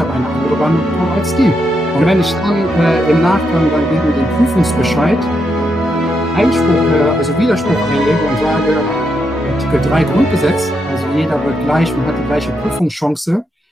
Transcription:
Already playing: B4 B5
0.04 E2 F#3 A3 C#4 E4 A4 C#5 E5
0.09 E2 C#4 A4 A5
0.19 C#4 F#4 F#5
0.25 C#5
0.35 E4 A4 E5
0.40 F#4 G#4
0.52 C#4 F#4 F#5
0.57 C#5
0.71 E2 E4 A4 E5
0.88 C#4 F#4 F#5
1.04 E4 F#4 A4 A5
1.08 C#5 E5
1.21 C#4 F#4
1.25 A4 F#5
1.38 E2 E4 A4
1.42 E2 E5
1.54 C#4 F#4 F#5
1.59 C#5
1.70 E4 F#4 A4 E5
1.87 C#4 F#4 C#5 F#5
2.01 E2 E4 A4 C#5 E5
2.17 C#4 E4 F#4 G#4 F#5 G#5
2.33 D#4 E4 F#4 A4 C#5 E5 F#5
2.47 C#4 E4 F#4 A4 E5 F#5
2.64 D#2 F#3 D#4 F#4 B4 D#5 F#5 B5
2.68 D#2
2.80 B3 B4 D#5 F#5
2.97 D#4 F#4 A4 B4 D#5
3.12 B3 B4 D#5 F#5
3.27 D#2 F#3 B3 D#4 F#4 B4 D#5 B5
3.43 B3 D#5 F#5
3.59 D#4 B4 D#5
3.75 F#4 D#5 F#5
3.79 B3
3.90 D#2 F#3 B3 D#4 B4 D#5
3.94 D#2 B5
4.08 B3 B4 D#5 F#5
4.23 D#4 B4 D#5
4.28 F#4
4.39 B3 D#5 F#5
4.43 B4
4.53 D#2 F#3 A3 D#4 A4 B4 C#5 D#5
4.58 F#4
4.71 B3 D#5 F#5
4.85 D#4 B4 D#5
5.03 B3 F#4 D#5 F#5
5.16 E2 E3 G#3 B3 G#4 B4 G#5 B5
5.20 B4
5.31 B3 G#4 B4 E5
5.47 G#3 E4 B4 G#5
5.56 C#4
5.62 B3 G#4 B4 E5
5.66 B3
5.74 E2 G#3 A3 E4 B4 E5 G#5
5.83 B3
5.90 B3 C#4 E4 G#4 E5
5.94 E5
6.06 G#3 E4 G#4 B4 G#5
6.23 B3 E4 G#4 E5
6.39 E2 B2 G#3 B4 G#5
6.54 B3 G#4 B4 E5
6.71 G#3 E4 B4 G#5
6.84 B4
6.89 B3 G#4 E5
7.02 E2 G#3 E4 B4
7.07 G#5
7.17 B3 G#4
7.22 E5
7.34 G#3 B4 G#5
7.50 B3 E4 G#4 E5
7.64 G#1 G#2 D#3 G#3 B3 G#4 B4 D#5 B5
7.70 D#5
7.80 B3 B4
7.96 D#4 C#5
8.11 G#4 B4
8.26 D#4 G#4 B4 G#5
8.42 B3
8.56 G#3 B4
8.71 B3 D#4
8.86 C#2 E3 B3 D#4 F#4 F#5 B5
8.91 C#5
8.99 C#4 B4
9.04 E4 E5
9.15 E4
9.19 A3 C#4 C#5
9.32 D#4 G#4 B4 D#5
9.37 B3
9.46 E4 C#5
9.50 C#4 E5
9.63 C#4 E4
9.77 B3 D#4 F#4 B4 F#5
9.82 F#4
9.91 C#5
9.95 C#4 E4 G#4 G#5
10.07 F#2 F#3 A3 F#4 A5
10.11 F#2 F#3 A4 D#5
10.21 A4
10.27 A3
10.37 F#4
10.42 C#4 C#5
10.54 F#4 A4
10.71 C#4 F#4 C#5 F#5
10.87 A3 F#4
11.02 F#3 C#4 E4 A4 E5
11.18 A3 C#4 C#5
11.34 B1 B2 F#3 A3 B3 D#4 B4 D#5 A5
11.51 B3 A4
11.66 D#4 F#4 A4
11.83 F#4 A4
11.95 A3 C#4 D#4 C#5
11.99 B4 C#5
12.13 B3 F#4
12.30 A3 A4 D#5
12.44 B3 B4
12.56 C#2 E4 G#4 E5 G#5
12.61 C#2 E3 G#3 E4 G#5

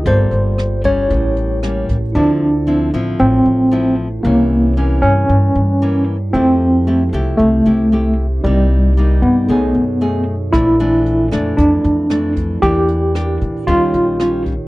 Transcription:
0.02 G1 F4 A4, kick, closed hi-hat
0.06 G3 A#3 F4 A4 C5 D5
0.31 G1, closed hi-hat
0.58 cross-stick, closed hi-hat
0.84 G3 C#4 C#5, kick, closed hi-hat
1.08 A1 A2 E4 G4, kick, closed hi-hat
1.12 A#4 C#5
1.37 closed hi-hat
1.63 G3 A#3 C#4, cross-stick, closed hi-hat
1.89 A1, kick, closed hi-hat
2.12 D2 D3 F3 C4 D4 E4 F4
2.16 E4 A4 C5
2.67 F3 C4 E4
2.94 A1 F3 C4 E4
3.19 A1 A2 C4
3.46 A1
3.71 F3 C4 E4
4.21 C2 A#3 E4 G4 A#4
4.25 C3 E3 A#3 C#4 C#5
4.77 E3 A#3 C#4
5.02 G2 C#4
5.29 G2
5.55 G2
5.82 E3 A#3 C#4
6.31 F2 F3 A3 C4 E4 G4
6.35 G4 A4 C5
6.87 A3 E4 G4
7.13 C2 A3 E4 G4
7.37 C2 C3 A3
7.66 C2 A3 E4 G4
7.92 A3 E4 G4
8.41 C2 G3 D#4 G4 A#4
8.46 C3 G3 A#3 D#4 D5
8.97 G3 A#3 D#4
9.22 G2 B3
9.45 B1 B2 A3 D#4 G#4 A4
9.50 G#4 C#5
9.75 F#2
10.01 A3 D#4 G#4
10.51 A#1 A#2 E3 A3 D4 E4 A4, kick, cross-stick, closed hi-hat
10.55 C5 D5
10.80 E3 A3 D4, closed hi-hat
11.06 closed hi-hat
11.31 F2 E3 A3 D4, cross-stick, closed hi-hat
11.57 F2 D4, kick, closed hi-hat
11.84 F2, closed hi-hat
12.10 E3 A3 D4, cross-stick, closed hi-hat
12.36 kick, closed hi-hat
12.60 E2 E3 A#3 D4 E4 G4 A#4, kick, closed hi-hat
12.66 D5
12.88 closed hi-hat
13.15 A#3 D4 G4, cross-stick, closed hi-hat
13.41 A#2, closed hi-hat
13.64 D#2 D#3 G3 C#4 F4 G4, kick, closed hi-hat
13.68 F4 A#4 C#5
13.94 A#1, closed hi-hat
14.20 G3 C#4 F4, cross-stick, closed hi-hat
14.46 kick, closed hi-hat

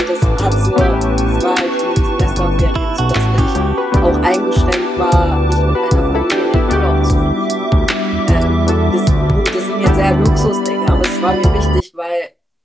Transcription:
Already playing: A3 C#4 D4 F#4 B4 A5 D6
0.22 A1, kick, closed hi-hat
0.38 G#1, closed hi-hat
0.52 closed hi-hat
0.65 closed hi-hat
0.76 A1 B3 C#4 E4 A5 C#6, kick, closed hi-hat
0.81 G4
1.01 closed hi-hat
1.18 closed hi-hat
1.40 closed hi-hat
1.57 clap, closed hi-hat
1.79 closed hi-hat
1.96 G1, kick, closed hi-hat
2.20 G1, kick, closed hi-hat
2.36 G1, closed hi-hat
2.59 kick, closed hi-hat
2.75 B1 E4, kick
2.98 B1 F#4, closed hi-hat
3.09 closed hi-hat
3.15 A1, clap
3.23 closed hi-hat
3.38 C#4 F#4 G4, kick, closed hi-hat
3.55 C#2 C#4 G4, closed hi-hat
3.78 F#4 B4
3.92 D2 B3 D4 E4 B4 A5 D6, kick, closed hi-hat
3.97 G4
4.34 closed hi-hat
4.56 E2, kick
4.72 clap, closed hi-hat
4.96 D2
5.12 D2, kick, closed hi-hat
5.52 closed hi-hat
5.75 F#4 B4
5.91 C#2, kick, closed hi-hat
6.15 E4 A4
6.30 D4 G4, clap, closed hi-hat
6.54 B3 E4, kick
6.68 D2 G3 B3 D4 F#4 E5, closed hi-hat
6.73 G4
7.10 kick, closed hi-hat
7.50 closed hi-hat
7.72 D2, kick
7.88 clap, closed hi-hat
8.12 E2
8.28 E2, kick, closed hi-hat
8.67 B3 D4 F#4 A4, closed hi-hat
9.07 D2, kick, closed hi-hat
9.30 kick
9.46 clap, closed hi-hat
9.84 D2 B3 D4 E4 D5 B5, kick, closed hi-hat
9.89 G4
10.26 kick, closed hi-hat
10.66 closed hi-hat
10.88 C#2, kick
11.04 clap, closed hi-hat
11.28 D2
11.44 D2, kick, closed hi-hat

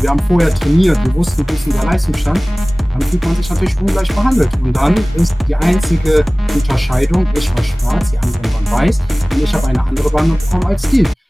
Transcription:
0.08 F1, closed hi-hat
0.18 G#3, kick, closed hi-hat
0.29 F1 G#3
0.40 F1, snare, open hi-hat
0.51 F1 F2, closed hi-hat
0.62 F2, kick, snare, closed hi-hat
0.73 F1 F2
0.83 F1, open hi-hat
0.94 F1 G#3, closed hi-hat
1.05 kick, closed hi-hat
1.16 F1
1.27 F1 F2, kick, open hi-hat
1.38 F1 F2, closed hi-hat
1.49 F2, kick, snare, closed hi-hat
1.60 F1
1.70 F1 G#3, open hi-hat
1.81 F1 G#3, closed hi-hat
1.92 kick, closed hi-hat
2.03 F1 F2
2.14 F1 F2, kick, snare, open hi-hat
2.25 F1 F2, closed hi-hat
2.36 kick, snare, closed hi-hat
2.47 F1 G#3
2.57 F1 G#3, open hi-hat
2.68 F1, closed hi-hat
2.79 F2, kick, closed hi-hat
2.90 F1 F2
3.01 F1 F2, snare, open hi-hat
3.12 F1, closed hi-hat
3.23 G#3, kick, snare, closed hi-hat
3.34 F1 G#3
3.45 F1, open hi-hat
3.56 F1 F2, closed hi-hat
3.66 F2, kick, closed hi-hat
3.77 F1 F2
3.88 F1 F2, snare, open hi-hat
3.99 F1, closed hi-hat
4.10 G#3, kick, snare, closed hi-hat
4.21 F1 G#3
4.31 F1, open hi-hat
4.42 F1 F2, closed hi-hat
4.53 F2, kick, closed hi-hat
4.64 F1 F2
4.75 F1, kick, open hi-hat
4.86 F1 G#3, closed hi-hat
4.97 kick, snare, closed hi-hat
5.08 F1
5.18 F1 F2, open hi-hat
5.29 F1 F2, closed hi-hat
5.40 F2, kick, closed hi-hat
5.51 F1
5.62 F1 G#3, snare, open hi-hat
5.73 F1 G#3, closed hi-hat
5.84 kick, snare, closed hi-hat
5.95 F1 F2
6.05 F1 F2, open hi-hat
6.16 F1 F2, closed hi-hat
6.27 kick, closed hi-hat
6.38 F1 G#3
6.49 F1 G#3, snare, open hi-hat
6.60 F1, closed hi-hat
6.71 F2, kick, snare, closed hi-hat
6.82 F1 F2
6.92 F1 F2, open hi-hat
7.03 F1, closed hi-hat
7.14 G#3, kick, closed hi-hat
7.25 F1 G#3
7.36 F1, snare, open hi-hat
7.47 F1 F2, closed hi-hat
7.58 F2, kick, snare, closed hi-hat
7.69 F1 F2
7.79 F1, open hi-hat
7.90 F1 G#3, closed hi-hat
8.01 kick, closed hi-hat
8.12 F1
8.23 F1 F2, kick, open hi-hat
8.34 F1 F2, closed hi-hat
8.44 F2, kick, snare, closed hi-hat
8.55 F1
8.66 F1 G#3, open hi-hat
8.77 F1 G#3, closed hi-hat
8.88 kick, closed hi-hat
8.99 F1 F2
9.10 F1 F2, snare, open hi-hat
9.21 F1 F2, closed hi-hat
9.31 kick, snare, closed hi-hat
9.42 F1 G#3
9.53 F1 G#3, open hi-hat
9.64 F1, closed hi-hat
9.75 F2, kick, closed hi-hat
9.86 F1 F2
9.97 F1 F2, snare, open hi-hat
10.08 F1, closed hi-hat
10.18 G#3, kick, snare, closed hi-hat
10.29 F1 G#3
10.40 F1, open hi-hat
10.51 F1 F2, closed hi-hat
10.62 F2, kick, closed hi-hat
10.73 F1 F2
10.84 F1 F2, snare, open hi-hat
10.95 F1, closed hi-hat
11.05 G#3, kick, snare, closed hi-hat

